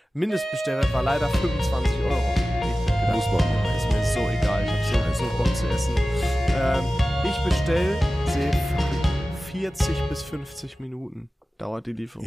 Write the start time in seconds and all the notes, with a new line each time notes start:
0.31 D#5
0.82 A#1 C#5, kick, closed hi-hat
1.08 A#4, open hi-hat
1.21 A#1
1.33 A#1 C5, kick, snare, closed hi-hat
1.59 C2 A#4, open hi-hat
1.84 A#1 G#4 C#5, kick, closed hi-hat
2.10 C2 F4, open hi-hat
2.36 A#1 F4, kick, snare, closed hi-hat
2.62 A#1 A#4, open hi-hat
2.88 G#1 C5 F5, kick, closed hi-hat
3.14 A#4, open hi-hat
3.26 G#1
3.39 G#1 C5 D#5, kick, snare, closed hi-hat
3.65 A#1 A#4, open hi-hat
3.90 G#1 G#4 D#5, kick, closed hi-hat
4.16 A#1 F4, open hi-hat
4.42 G#1 D#4 D#5, kick, snare, closed hi-hat
4.68 G#1 G#4, open hi-hat
4.94 A#1 C#5, kick, closed hi-hat
5.19 A#4, open hi-hat
5.32 A#1
5.45 A#1 C5, kick, snare, closed hi-hat
5.70 C2 A#4, open hi-hat
5.97 A#1 G#4 C#5, kick, closed hi-hat
6.22 C2 F4, open hi-hat
6.48 A#1 F4, kick, snare, closed hi-hat
6.73 A#1 A#4, open hi-hat
6.99 C#2 C#5 F5, kick, closed hi-hat
7.25 A#4, open hi-hat
7.37 C#2
7.51 C#2 C5 D#5, kick, snare, closed hi-hat
7.75 D#2 A#4, open hi-hat
8.01 C#2 G#4 C#5, kick, snare
8.27 D#2 F4, snare
8.40 snare
8.53 C#2 F4, kick, snare
8.78 C#2 A#4, snare
8.92 snare
9.04 C#2 G#4 C#5, kick, snare
9.80 C#2 G#4 C#5, kick, crash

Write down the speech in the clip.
Mindestbestellwert war leider 25 Euro. Ich hab gedacht, Muss man machen Junge, ist mir aber. so egal. Ich hab so, Scheiß so drauf. Bock zu essen. Ähm, ich bestell, sehe, fuck, 40 bis 50 Minuten dauert die Lieferung.